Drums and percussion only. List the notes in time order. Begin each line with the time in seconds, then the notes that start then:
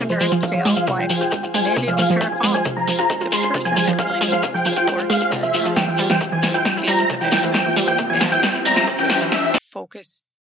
0.09 shekere
0.20 open hi-hat, shekere
0.31 closed hi-hat, shekere
0.42 kick, closed hi-hat, shekere
0.65 open hi-hat, shekere
0.76 closed hi-hat, shekere
0.87 kick, closed hi-hat, shekere
1.10 open hi-hat, shekere
1.21 closed hi-hat, shekere
1.31 kick, closed hi-hat, shekere
1.43 shekere
1.54 open hi-hat, shekere
1.65 closed hi-hat, shekere
1.76 kick, closed hi-hat, shekere
1.88 shekere
1.98 open hi-hat, shekere
2.10 closed hi-hat, shekere
2.21 kick, closed hi-hat, shekere
2.43 open hi-hat, shekere
2.54 closed hi-hat, shekere
2.65 kick, closed hi-hat, shekere
2.88 open hi-hat, shekere
2.98 closed hi-hat, shekere
3.10 kick, closed hi-hat, shekere
3.21 shekere
3.32 open hi-hat, shekere
3.43 closed hi-hat, shekere
3.54 kick, closed hi-hat, shekere
3.65 shekere
3.76 open hi-hat, shekere
3.88 closed hi-hat, shekere
3.99 kick, closed hi-hat, shekere
4.21 open hi-hat, shekere
4.32 closed hi-hat, shekere
4.43 kick, closed hi-hat, shekere
4.65 open hi-hat, shekere
4.76 closed hi-hat, shekere
4.88 kick, closed hi-hat, shekere
4.98 shekere
5.10 open hi-hat, shekere
5.20 closed hi-hat, shekere
5.32 kick, closed hi-hat, shekere
5.43 shekere
5.54 open hi-hat, shekere
5.65 closed hi-hat, shekere
5.76 kick, snare, closed hi-hat, shekere
5.98 open hi-hat, shekere
6.10 snare, closed hi-hat, shekere
6.21 kick, closed hi-hat, shekere
6.43 snare, open hi-hat, shekere
6.54 closed hi-hat, shekere
6.65 kick, snare, closed hi-hat, shekere
6.77 shekere
6.87 open hi-hat, shekere
6.98 closed hi-hat, shekere
7.09 kick, closed hi-hat, shekere
7.21 shekere
7.31 snare, open hi-hat, shekere
7.43 closed hi-hat, shekere
7.54 kick, snare, closed hi-hat, shekere
7.76 open hi-hat, shekere
7.88 closed hi-hat, shekere
7.98 kick, closed hi-hat, shekere
8.20 snare, open hi-hat, shekere
8.32 closed hi-hat, shekere
8.43 kick, snare, closed hi-hat, shekere
8.54 shekere
8.65 open hi-hat, shekere
8.76 snare, closed hi-hat, shekere
8.88 kick, closed hi-hat, shekere
8.98 shekere
9.10 snare, open hi-hat, shekere
9.21 closed hi-hat, shekere
9.32 kick, snare, closed hi-hat, shekere
9.54 snare, open hi-hat, shekere